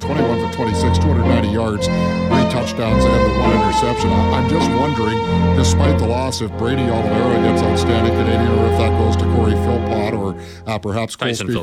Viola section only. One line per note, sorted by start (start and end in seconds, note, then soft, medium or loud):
0.18 0.26 F3 soft
0.18 0.27 A#3 soft
1.25 1.33 F3 soft
1.25 1.33 A#3 soft
2.33 2.41 F3 soft
2.33 2.41 A3 soft
3.44 3.53 F3 soft
3.44 3.52 A3 soft
4.59 4.67 F3 soft
4.59 4.68 A#3 soft
5.85 5.94 F3 soft
5.85 5.93 A#3 soft
6.51 9.99 F3 soft
6.51 9.99 G#3 soft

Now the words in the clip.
Twenty one for twenty six, two hundred ninety yards, three touchdowns, and the one interception. I, am just wondering, despite the loss, if Brady Oliveira gets outstanding Canadian or if that goes to Corey Philpot or uh, perhaps Cole Tyson Spieker.